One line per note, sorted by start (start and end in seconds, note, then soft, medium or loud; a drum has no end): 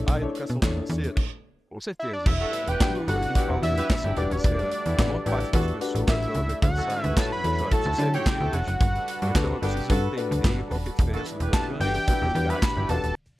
0.00 1.16 A3 medium
0.00 1.13 B3 medium
0.00 0.13 D4 medium
0.00 1.13 D4 medium
0.00 0.13 E4 medium
0.00 0.14 A4 medium
0.00 0.14 C#5 medium
0.08 0.27 B1 loud
0.08 kick loud
0.08 closed hi-hat medium
0.22 0.44 D4 medium
0.22 0.44 E4 medium
0.22 0.44 A4 medium
0.22 0.44 C#5 medium
0.35 closed hi-hat medium
0.49 0.59 B2 medium
0.49 closed hi-hat soft
0.62 0.81 E2 medium
0.62 1.17 D4 medium
0.62 1.17 E4 medium
0.62 1.17 A4 medium
0.62 1.17 C#5 medium
0.62 kick loud
0.62 snare loud
0.62 clap medium
0.62 clap loud
0.89 1.08 E2 loud
0.89 closed hi-hat medium
1.04 closed hi-hat soft
1.17 kick loud
1.17 crash medium
1.99 2.13 E5 medium
2.13 2.25 D5 medium
2.26 2.45 E1 loud
2.26 4.15 E3 medium
2.26 6.58 G3 medium
2.26 4.15 B3 medium
2.26 4.15 D4 medium
2.26 2.70 E5 loud
2.26 4.15 F#5 medium
2.26 kick loud
2.26 crash loud
2.40 2.51 D4 medium
2.40 2.51 F#4 medium
2.40 2.51 A4 medium
2.53 closed hi-hat medium
2.67 2.77 E1 medium
2.67 3.05 E4 medium
2.67 3.05 G4 medium
2.67 3.05 B4 medium
2.67 2.81 G5 medium
2.67 closed hi-hat medium
2.80 2.96 D4 medium
2.80 2.96 F#4 medium
2.80 2.96 G4 medium
2.80 2.96 B4 medium
2.80 2.93 G5 medium
2.80 kick loud
2.80 snare loud
2.80 clap loud
2.95 closed hi-hat soft
3.07 3.27 G1 medium
3.07 3.23 D4 medium
3.07 3.23 F#4 medium
3.07 3.23 G4 medium
3.07 3.23 A4 medium
3.07 3.59 F#5 loud
3.07 closed hi-hat medium
3.22 closed hi-hat medium
3.35 3.50 D4 medium
3.35 3.47 D4 medium
3.35 3.47 E4 medium
3.35 3.50 F#4 medium
3.35 3.50 G4 medium
3.35 3.47 G4 loud
3.35 3.51 B4 medium
3.35 kick loud
3.35 closed hi-hat loud
3.50 3.59 E1 loud
3.50 3.60 D4 medium
3.50 3.60 E4 medium
3.50 3.60 G4 medium
3.62 3.81 E2 medium
3.62 4.15 D4 medium
3.62 4.15 F#4 medium
3.62 4.15 G4 medium
3.62 4.17 D5 medium
3.62 4.14 E5 medium
3.62 closed hi-hat medium
3.77 3.87 E4 medium
3.77 3.87 G4 medium
3.77 3.87 B4 loud
3.77 closed hi-hat medium
3.90 kick loud
3.90 snare loud
3.90 clap medium
4.04 4.13 G1 medium
4.04 4.26 D4 medium
4.04 4.26 E4 medium
4.04 4.26 G4 medium
4.04 closed hi-hat soft
4.16 4.27 E1 loud
4.16 8.77 A3 medium
4.16 4.83 D4 medium
4.16 6.60 D4 medium
4.16 4.83 F#4 medium
4.16 4.83 G4 medium
4.16 4.83 B4 medium
4.16 4.31 D5 medium
4.16 closed hi-hat medium
4.31 4.40 D#1 medium
4.31 5.91 D5 loud
4.31 closed hi-hat medium
4.44 4.63 E1 loud
4.44 kick loud
4.44 closed hi-hat medium
4.59 closed hi-hat soft
4.71 closed hi-hat medium
4.86 4.95 E2 medium
4.86 4.96 G3 medium
4.86 4.96 B3 medium
4.86 4.96 E4 loud
4.86 closed hi-hat medium
4.98 5.17 A1 loud
4.98 5.10 G3 medium
4.98 5.10 B3 medium
4.98 5.14 D4 loud
4.98 5.10 E4 medium
4.98 5.14 F#4 medium
4.98 5.14 G4 medium
4.98 5.14 B4 loud
4.98 kick loud
4.98 snare loud
4.98 clap loud
5.25 5.45 A1 loud
5.25 5.41 D4 medium
5.25 5.48 D4 loud
5.25 5.48 E4 loud
5.25 5.41 F#4 medium
5.25 5.41 G4 medium
5.25 5.48 G4 loud
5.25 5.41 B4 medium
5.25 closed hi-hat medium
5.40 closed hi-hat medium
5.53 5.72 E2 loud
5.53 5.68 D4 medium
5.53 5.75 E4 loud
5.53 5.75 F#4 loud
5.53 5.69 F#4 medium
5.53 5.69 G4 medium
5.53 5.75 A4 loud
5.53 5.69 B4 loud
5.53 kick loud
5.53 closed hi-hat loud
5.68 closed hi-hat soft
5.80 6.39 D4 medium
5.80 6.39 F#4 medium
5.80 6.39 G4 medium
5.80 6.39 B4 loud
5.80 closed hi-hat medium
5.95 6.04 A1 medium
5.95 closed hi-hat medium
6.08 6.27 A1 loud
6.08 6.59 E5 loud
6.08 kick loud
6.08 snare loud
6.08 clap medium
6.22 closed hi-hat soft
6.35 6.54 C#2 medium
6.35 closed hi-hat medium
6.49 closed hi-hat medium
6.62 6.81 D2 loud
6.62 8.78 D3 medium
6.62 8.78 F#3 medium
6.62 8.78 C#4 medium
6.62 8.78 E4 medium
6.62 7.03 F#5 loud
6.62 kick loud
6.62 closed hi-hat medium
6.77 6.87 E4 medium
6.77 6.87 F#4 medium
6.77 6.87 A4 medium
6.90 closed hi-hat medium
7.03 7.13 D2 medium
7.03 7.42 E4 medium
7.03 7.42 F#4 loud
7.03 7.42 B4 loud
7.03 7.19 E5 loud
7.03 closed hi-hat medium
7.16 7.32 E4 medium
7.16 7.32 F#4 medium
7.16 7.32 A4 medium
7.16 7.32 C#5 medium
7.16 7.32 A5 loud
7.16 kick loud
7.16 snare loud
7.16 clap medium
7.16 clap loud
7.32 7.74 B5 loud
7.43 7.63 E2 medium
7.43 7.59 E4 medium
7.43 7.59 F#4 medium
7.43 7.59 A4 medium
7.43 7.60 C#5 medium
7.43 closed hi-hat medium
7.59 closed hi-hat medium
7.70 7.86 E4 medium
7.70 7.83 E4 medium
7.70 7.86 F#4 medium
7.70 7.83 F#4 medium
7.70 7.87 A4 medium
7.70 7.83 A4 loud
7.70 7.87 C#5 medium
7.70 8.16 A5 loud
7.70 kick medium
7.70 closed hi-hat medium
7.86 7.95 D2 medium
7.86 7.96 E4 medium
7.86 7.96 F#4 medium
7.86 7.96 A4 medium
7.98 8.17 D3 loud
7.98 8.57 F#3 medium
7.98 8.57 E4 medium
7.98 8.57 A4 medium
7.98 8.57 C#5 medium
7.98 closed hi-hat medium
8.13 8.24 F#4 medium
8.13 8.24 A4 medium
8.13 8.24 C#5 loud
8.13 8.55 G5 loud
8.13 closed hi-hat medium
8.26 kick loud
8.26 snare loud
8.26 clap medium
8.26 clap loud
8.40 8.49 D2 medium
8.40 8.62 E4 medium
8.40 8.62 F#4 medium
8.40 8.62 A4 loud
8.53 8.63 F1 loud
8.53 9.63 F#5 medium
8.53 closed hi-hat medium
8.67 8.76 F#1 medium
8.67 closed hi-hat medium
8.81 8.99 G1 loud
8.81 10.97 G3 medium
8.81 13.15 D4 medium
8.81 10.97 F#4 medium
8.81 10.97 A4 medium
8.81 10.97 B4 medium
8.81 kick loud
8.81 closed hi-hat medium
8.95 closed hi-hat soft
9.08 closed hi-hat medium
9.22 9.31 G2 medium
9.22 9.33 B3 medium
9.22 9.33 D4 medium
9.22 9.33 F#4 medium
9.22 closed hi-hat medium
9.34 9.54 D2 medium
9.34 9.47 B3 medium
9.34 9.50 D4 medium
9.34 9.46 D4 medium
9.34 9.50 F#4 medium
9.34 9.46 F#4 medium
9.34 9.50 A4 medium
9.34 9.51 B4 loud
9.34 kick loud
9.34 snare loud
9.34 clap medium
9.34 clap loud
9.62 9.81 G1 loud
9.62 9.84 B3 loud
9.62 9.77 D4 medium
9.62 9.84 D4 loud
9.62 9.77 F#4 medium
9.62 9.84 G4 loud
9.62 9.78 A4 medium
9.62 9.78 B4 medium
9.62 closed hi-hat medium
9.77 closed hi-hat medium
9.89 10.09 G2 loud
9.89 10.05 D4 medium
9.89 10.12 D4 medium
9.89 10.05 F#4 medium
9.89 10.12 F#4 loud
9.89 10.05 A4 medium
9.89 10.12 A4 loud
9.89 10.05 B4 loud
9.89 kick loud
9.89 closed hi-hat medium
10.17 10.75 D4 medium
10.17 10.75 F#4 medium
10.17 10.76 A4 medium
10.17 10.76 B4 loud
10.17 closed hi-hat medium
10.31 10.40 D2 loud
10.31 closed hi-hat medium
10.44 10.63 G1 loud
10.44 kick loud
10.44 snare loud
10.44 clap medium
10.71 10.90 D#1 medium
10.71 open hi-hat medium
10.86 closed hi-hat medium
10.99 11.18 E1 loud
10.99 12.88 E3 medium
10.99 13.15 G3 medium
10.99 12.88 B3 medium
10.99 12.88 E4 medium
10.99 kick loud
10.99 closed hi-hat medium
11.13 11.23 D4 medium
11.13 11.23 F#4 medium
11.13 11.23 A4 loud
11.13 closed hi-hat soft
11.26 closed hi-hat medium
11.40 11.49 E1 loud
11.40 11.78 E4 medium
11.40 11.78 G4 medium
11.40 11.78 B4 medium
11.40 closed hi-hat medium
11.53 11.68 D4 medium
11.53 11.68 F#4 medium
11.53 11.69 G4 medium
11.53 11.69 B4 medium
11.53 11.66 A5 loud
11.53 kick loud
11.53 snare loud
11.53 clap loud
11.80 11.99 G1 loud
11.80 11.96 D4 medium
11.80 11.96 F#4 medium
11.80 11.96 G4 medium
11.80 11.96 B4 medium
11.80 12.51 G5 loud
11.80 closed hi-hat medium
11.95 closed hi-hat medium
12.07 12.23 D4 medium
12.07 12.20 D4 medium
12.07 12.19 E4 medium
12.07 12.23 F#4 medium
12.07 12.23 G4 medium
12.07 12.19 G4 medium
12.07 12.23 B4 medium
12.07 kick loud
12.07 closed hi-hat medium
12.22 12.31 E1 loud
12.22 12.33 D4 medium
12.22 12.33 E4 medium
12.22 12.32 G4 medium
12.35 12.54 E2 loud
12.35 12.88 D4 medium
12.35 12.88 F#4 medium
12.35 12.88 G4 medium
12.35 12.89 B4 medium
12.35 closed hi-hat medium
12.50 12.60 E4 loud
12.50 12.60 G4 medium
12.50 12.60 B4 loud
12.50 12.89 B5 loud
12.50 closed hi-hat medium
12.62 kick loud
12.62 snare loud
12.62 clap medium
12.62 clap loud
12.77 12.86 G1 loud
12.77 12.99 D4 medium
12.77 12.99 E4 medium
12.77 12.99 G4 medium
12.89 12.99 E1 loud
12.89 13.15 A3 medium
12.89 13.15 D4 medium
12.89 13.15 F#4 medium
12.89 13.15 G4 medium
12.89 13.15 B4 medium
12.89 13.15 A5 loud
12.89 closed hi-hat medium
13.04 13.13 D#1 medium
13.04 closed hi-hat medium